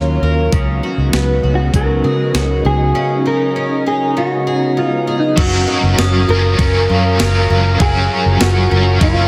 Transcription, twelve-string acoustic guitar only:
0.00 0.53 D#3 medium
0.00 1.74 F#3 medium
0.00 1.13 C#4 medium
0.00 0.59 F4 soft
0.00 0.22 A#4 medium
0.23 0.59 A#4 medium
0.53 2.94 C#3 medium
0.83 1.43 F#4 medium
1.14 3.01 B3 medium
1.43 2.34 F#4 soft
1.74 4.50 F#3 medium
2.04 2.64 G#4 medium
2.34 3.25 F#4 medium
2.65 4.47 G#4 medium
2.95 4.15 C#3 medium
3.26 3.85 D#4 medium
3.56 4.80 C#4 medium
3.86 4.23 D#4 medium
4.17 5.44 C#3 medium
4.47 5.06 G#4 medium
4.77 5.44 D#4 medium
5.07 5.44 G#4 medium
5.38 7.79 F#3 medium
5.68 5.82 D#4 medium
5.99 6.59 C#4 medium
6.29 7.19 A#4 medium
6.59 8.41 C#4 medium
6.89 7.50 F4 medium
7.20 8.70 A#4 medium
7.50 9.28 F4 medium
7.81 9.28 F#3 medium
8.41 9.01 C#4 medium
8.71 9.28 A#4 medium
9.02 9.28 C#4 medium

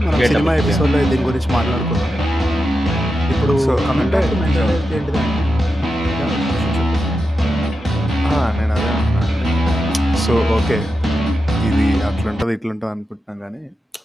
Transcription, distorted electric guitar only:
0.14 0.36 D3 medium
0.14 0.36 A3 medium
0.14 0.36 D4 loud
0.38 muted distorted electric guitar stroke medium
0.60 0.78 A2 medium
0.60 0.78 E3 medium
0.84 1.05 C#3 medium
0.84 1.05 G#3 loud
0.84 1.05 C#4 loud
1.06 muted distorted electric guitar stroke medium
1.28 muted distorted electric guitar stroke soft
1.51 1.73 A2 loud
1.51 1.73 E3 medium
1.51 1.73 A3 medium
1.74 1.92 A2 medium
1.74 1.92 E3 medium
2.19 2.63 E3 medium
2.19 2.63 B3 medium
2.19 2.63 E4 loud
2.64 2.86 C#3 loud
2.64 2.86 G#3 loud
2.64 2.86 C#4 loud
2.87 3.09 A2 medium
2.87 3.09 E3 loud
2.87 3.09 A3 medium
3.10 3.32 E3 medium
3.10 3.32 B3 medium
3.10 3.32 E4 medium
3.34 3.51 A2 medium
3.34 3.51 E3 medium
3.78 4.00 D3 loud
3.78 4.00 A3 medium
3.78 4.00 D4 loud
4.02 muted distorted electric guitar stroke medium
4.25 4.42 A2 medium
4.25 4.42 E3 medium
4.47 4.68 C#3 medium
4.47 4.68 G#3 loud
4.47 4.69 C#4 loud
4.71 muted distorted electric guitar stroke medium
4.93 muted distorted electric guitar stroke medium
5.15 5.36 A2 medium
5.15 5.37 E3 loud
5.15 5.37 A3 loud
5.38 5.55 A2 medium
5.38 5.55 E3 medium
5.82 6.27 E3 medium
5.82 6.27 B3 medium
5.82 6.28 E4 loud
6.28 6.49 C#3 medium
6.28 6.50 G#3 loud
6.28 6.50 C#4 loud
6.51 6.72 A2 loud
6.51 6.72 E3 medium
6.51 6.73 A3 loud
6.73 6.95 E3 medium
6.73 6.95 B3 medium
6.73 6.96 E4 medium
6.95 7.14 A2 medium
6.95 7.14 E3 medium
7.41 7.62 D3 medium
7.41 7.63 A3 medium
7.41 7.63 D4 loud
7.63 muted distorted electric guitar stroke medium
7.85 8.04 A2 medium
7.85 8.04 E3 medium
8.09 8.31 C#3 medium
8.09 8.31 G#3 medium
8.09 8.32 C#4 medium
8.32 muted distorted electric guitar stroke medium
8.55 muted distorted electric guitar stroke medium
8.77 8.98 A2 medium
8.77 8.99 E3 loud
8.77 9.00 A3 loud
9.00 9.18 A2 medium
9.00 9.18 E3 medium
9.45 9.90 E3 medium
9.45 9.90 B3 loud
9.45 9.90 E4 medium
9.90 10.12 C#3 loud
9.90 10.13 G#3 loud
9.90 10.13 C#4 loud
10.14 10.35 A2 medium
10.14 10.34 E3 loud
10.14 10.36 A3 loud
10.35 10.57 E3 medium
10.35 10.58 B3 medium
10.35 10.58 E4 medium
10.59 10.77 A2 medium
10.59 10.77 E3 medium
11.04 11.26 D3 medium
11.04 11.26 A3 medium
11.04 11.26 D4 medium
11.28 muted distorted electric guitar stroke medium
11.48 11.67 A2 medium
11.48 11.67 E3 medium
11.71 11.94 C#3 medium
11.71 11.94 G#3 medium
11.71 11.95 C#4 loud
11.95 muted distorted electric guitar stroke medium
12.18 muted distorted electric guitar stroke soft
12.39 12.42 A2 medium

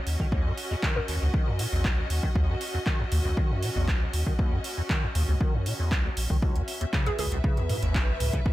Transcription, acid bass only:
0.20 0.27 D#3 medium
0.32 0.47 D#2 medium
0.45 0.52 F#2 medium
0.71 0.75 E2 medium
0.83 0.98 D#3 medium
0.96 1.00 D#2 loud
1.09 1.16 D#2 medium
1.22 1.28 D#2 medium
1.34 1.48 D#3 medium
1.47 1.61 F#2 medium
1.59 1.67 A#2 medium
1.72 1.86 E2 medium
1.85 1.99 C#2 medium
1.98 2.02 D#2 loud
2.23 2.30 D#3 medium
2.36 2.50 D#2 medium
2.49 2.56 F#2 medium
2.74 2.78 E2 medium
2.86 3.01 D#3 medium
3.00 3.04 D#2 loud
3.12 3.19 D#2 medium
3.25 3.32 D#2 medium
3.37 3.52 D#3 medium
3.50 3.64 F#2 medium
3.63 3.70 A#2 medium
3.76 3.90 E2 medium
3.88 4.03 C#2 medium
4.01 4.05 D#2 loud
4.26 4.33 D#3 medium
4.39 4.54 D#2 medium
4.52 4.59 F#2 medium
4.77 4.82 E2 medium
4.90 5.04 D#3 medium
5.03 5.07 D#2 loud
5.15 5.22 D#2 medium
5.28 5.35 D#2 medium
5.41 5.55 D#3 medium
5.54 5.68 F#2 medium
5.66 5.73 A#2 medium
5.79 5.93 E2 medium
5.91 6.06 C#2 medium
6.05 6.09 D#2 loud
6.30 6.37 D#3 medium
6.42 6.57 C#2 medium
6.55 6.62 E2 medium
6.81 6.85 D#2 medium
6.93 7.08 C#3 medium
7.06 7.10 C#2 loud
7.19 7.26 C#2 medium
7.32 7.39 C#2 medium
7.44 7.59 C#3 medium
7.57 7.71 E2 medium
7.70 7.77 G#2 medium
7.82 7.96 D#2 medium
7.95 8.09 B1 medium
8.08 8.12 C#2 loud
8.33 8.40 C#3 medium
8.46 8.53 C#2 medium

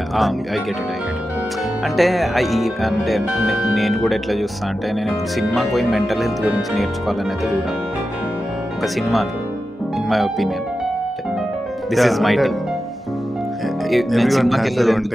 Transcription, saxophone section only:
0.54 0.61 C#4 medium
0.54 0.61 F#4 medium
0.54 0.61 A#4 medium
0.54 0.61 F5 medium
0.70 0.95 C4 medium
0.70 0.95 F#4 medium
0.70 0.95 A#4 medium
0.70 0.95 D#5 medium
0.98 1.23 D#4 medium
0.98 1.23 A#4 medium
0.98 1.23 C5 medium
0.98 1.23 F5 medium
1.27 1.54 D#4 medium
1.27 1.54 A#4 medium
1.27 1.54 C5 medium
1.27 1.54 F#5 medium
1.55 1.80 D#4 medium
1.55 1.81 A4 medium
1.55 1.81 C5 medium
1.55 1.80 F#5 medium
1.84 1.93 C4 medium
1.84 1.93 F#4 medium
1.84 1.93 A4 medium
1.84 1.93 D#5 medium
1.96 2.23 A3 medium
1.96 2.23 D#4 medium
1.96 2.23 F#4 medium
1.96 2.23 C5 medium
2.23 2.38 B3 medium
2.23 2.38 F4 medium
2.23 2.38 G#4 medium
2.23 2.38 D5 medium
2.40 2.66 A3 medium
2.40 2.65 D#4 medium
2.40 2.65 F#4 medium
2.40 2.66 C5 medium
2.68 2.78 A3 medium
2.68 2.78 D#4 medium
2.68 2.78 F#4 medium
2.68 2.78 C5 medium
2.80 2.96 A#3 medium
2.80 2.96 F4 medium
2.80 2.95 G4 medium
2.80 2.96 C#5 medium
2.96 3.23 A#3 medium
2.96 3.23 F4 medium
2.96 3.22 G4 medium
2.96 3.23 C#5 medium
3.26 3.89 F4 medium
3.26 4.06 A#4 medium
3.26 3.89 C#5 medium
3.26 4.06 G5 loud
5.05 5.22 C4 medium
5.05 5.22 F4 medium
5.05 5.22 G#4 medium
5.05 5.22 D#5 medium
5.23 5.52 G#3 medium
5.23 5.52 D#4 medium
5.23 5.52 F4 medium
5.23 5.52 C5 medium
5.53 5.79 G#3 medium
5.53 5.79 D#4 medium
5.53 5.79 F4 medium
5.53 5.79 C#5 medium
5.82 6.10 C4 medium
5.82 6.10 F4 medium
5.82 6.10 G#4 medium
5.82 6.10 D#5 medium
6.12 6.37 C4 medium
6.12 6.37 F4 medium
6.12 6.37 G#4 medium
6.12 6.37 D#5 medium
6.39 6.65 G#3 medium
6.39 6.65 D4 medium
6.39 6.65 F4 medium
6.39 6.65 C5 medium
6.68 7.04 G#3 medium
6.68 7.04 D4 medium
6.68 7.05 F4 medium
6.68 7.04 A#4 medium
7.25 7.35 G#3 medium
7.25 7.35 D4 medium
7.25 7.35 F4 medium
7.25 7.35 A#4 medium
7.36 7.62 A#3 medium
7.36 7.62 F4 medium
7.36 7.62 G4 medium
7.36 7.62 C#5 medium
7.65 7.90 G3 medium
7.65 7.91 C#4 medium
7.65 7.91 F4 medium
7.65 7.91 A#4 medium
7.93 8.01 F3 medium
7.93 8.01 A#3 medium
7.93 8.01 C#4 medium
7.93 8.01 G4 medium
8.10 8.36 G3 medium
8.10 8.36 C#4 medium
8.10 8.36 F4 medium
8.10 8.36 A#4 medium
8.38 8.67 A#3 medium
8.38 8.67 F4 medium
8.38 8.66 G4 medium
8.38 8.67 C#5 medium
8.68 8.78 G3 medium
8.68 8.78 C#4 medium
8.68 8.78 F4 medium
8.68 8.78 A#4 medium
8.81 8.88 G#3 medium
8.81 8.88 C#4 medium
8.81 8.88 F4 medium
8.81 8.88 C5 medium
8.97 9.50 C4 medium
8.97 9.49 F4 medium
8.97 9.49 G#4 medium
8.97 9.49 D5 medium

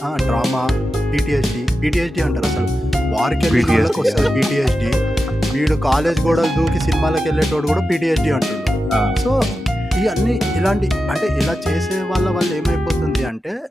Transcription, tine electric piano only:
0.00 0.19 C4 medium
0.00 0.19 D#4 medium
0.00 0.20 G4 medium
0.00 0.20 G#4 medium
0.19 0.67 C4 medium
0.19 0.67 D#4 soft
0.19 0.69 G4 soft
0.19 0.70 G#4 medium
0.68 1.57 C4 medium
0.68 1.57 D#4 medium
0.68 1.58 F#4 medium
0.68 1.58 A#4 medium
2.18 2.43 C4 medium
2.18 2.43 D#4 medium
2.18 2.42 F#4 medium
2.18 2.44 A#4 medium
2.42 2.87 C#4 medium
2.42 2.87 E4 medium
2.42 2.88 F#4 medium
2.42 2.88 A4 medium
2.93 3.82 C4 medium
2.93 3.82 D#4 medium
2.93 3.82 F4 medium
2.93 3.82 G#4 medium
4.17 4.84 C4 medium
4.17 4.84 D#4 medium
4.17 4.84 F4 medium
4.17 4.85 G4 medium
4.92 5.81 C4 medium
4.92 5.81 D#4 medium
4.92 5.81 G4 medium
4.92 5.82 A#4 medium
6.16 6.84 G3 medium
6.16 6.83 C4 medium
6.16 6.84 D#4 medium
6.16 6.84 C5 medium
6.91 7.80 C4 medium
6.91 7.81 D#4 medium
6.91 7.81 F4 medium
6.91 7.81 G#4 medium
8.16 8.65 C4 soft
8.16 8.65 D#4 soft
8.16 8.67 F4 medium
8.16 8.67 G#4 medium
8.66 9.55 C4 medium
8.66 9.55 D#4 medium
8.66 9.55 F#4 medium
8.66 8.73 A4 medium
8.73 9.58 A#4 medium
10.16 10.41 C4 medium
10.16 10.41 D#4 medium
10.16 10.40 F#4 soft
10.16 10.41 A#4 medium
10.40 10.85 C#4 medium
10.40 10.85 E4 medium
10.40 10.85 F#4 medium
10.40 10.86 A4 medium
10.91 11.79 C4 medium
10.91 11.80 D#4 medium
10.91 11.80 F4 medium
10.91 11.80 G#4 medium
12.15 12.82 C4 medium
12.15 12.82 D#4 medium
12.15 12.82 F4 medium
12.15 12.82 G#4 medium
12.90 13.29 A#3 medium
12.90 13.29 C#4 medium
12.90 13.29 F4 medium
12.90 13.29 G4 medium

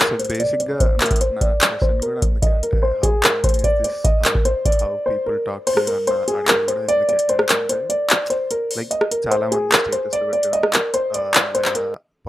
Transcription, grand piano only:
0.00 0.17 A#4 medium
0.19 0.37 C5 medium
0.40 0.58 D5 loud
0.60 0.78 D5 medium
0.81 0.99 C5 medium
1.01 1.19 A#4 medium
1.21 1.39 C5 medium
1.41 1.79 D5 medium
1.82 2.00 C5 medium
2.02 2.20 A#4 medium
2.42 2.60 D#5 medium
2.63 2.81 A#4 medium
2.83 3.01 C5 medium
3.03 3.21 G#4 medium
3.24 3.42 A#4 medium
3.44 3.62 C5 medium
3.64 3.82 D5 medium
3.84 4.02 D5 medium
4.04 4.23 D#5 medium
4.25 4.43 A#4 medium
4.45 4.63 C5 medium
4.66 5.04 D5 medium
5.06 5.24 C5 medium
5.26 5.44 A#4 medium
5.67 5.85 C5 medium
5.87 6.05 A#4 medium
6.07 6.25 C5 medium
6.28 6.46 G#4 medium
6.48 6.66 A#4 loud
6.68 6.86 C5 medium
6.88 7.07 D5 loud
7.09 7.27 D5 medium
7.29 7.47 C5 medium
7.49 7.67 A#4 medium
7.69 7.87 C5 medium
7.90 8.28 D5 medium
8.30 8.48 C5 medium
8.51 8.69 A#4 medium
8.91 9.09 D#5 medium
9.11 9.29 A#4 medium
9.31 9.49 C5 medium
9.52 9.70 G#4 medium
9.72 9.90 A#4 medium
9.92 10.11 C5 medium
10.13 10.31 D5 medium
10.33 10.51 D5 medium
10.53 10.71 D#5 medium
10.73 10.92 A#4 medium
10.94 11.12 C5 medium
11.14 11.52 D5 medium
11.55 11.73 C5 medium
11.75 11.93 A#4 medium

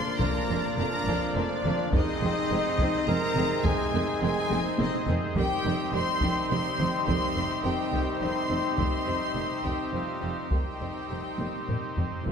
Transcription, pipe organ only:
0.00 1.89 A#3 medium
0.00 1.88 D4 medium
0.00 1.89 F4 medium
0.00 1.89 D5 medium
1.92 5.33 C4 medium
1.92 5.34 D#4 medium
1.92 5.36 G#4 medium
1.92 5.34 C5 medium
5.35 10.47 C4 medium
5.35 10.48 D#4 medium
5.35 10.50 G4 medium
5.35 10.48 C5 medium
10.51 12.24 C4 soft
10.51 12.24 D#4 soft
10.51 12.24 G4 soft
10.51 12.24 C5 soft

